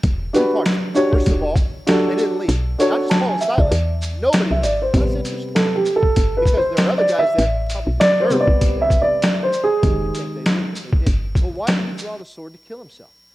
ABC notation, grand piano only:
X:1
M:4/4
L:1/16
Q:"Swing 16ths" 1/4=98
K:Em
V:1 name="Grand piano"
z2 [DFGB]2 z2 [DFG^c]2 z4 [DFGA]2 z2 | z2 [DFA^c]2 a ^g e d2 z4 e d =c- | [K:Am] c z3 (3A2 G2 A2- (3A2 B2 c2- (3c2 d2 e2- | e2 z2 (3d2 c2 d2- (3d2 e2 d2- (3d2 c2 ^G2- |
^G2 z12 z2 |]
V:2 name="Grand piano" clef=bass
z16 | z16 | [K:Am] [C,G,B,]6 z8 z2 | z6 [C,G,B,]6 z4 |
[_E,_A,G]6 z8 z2 |]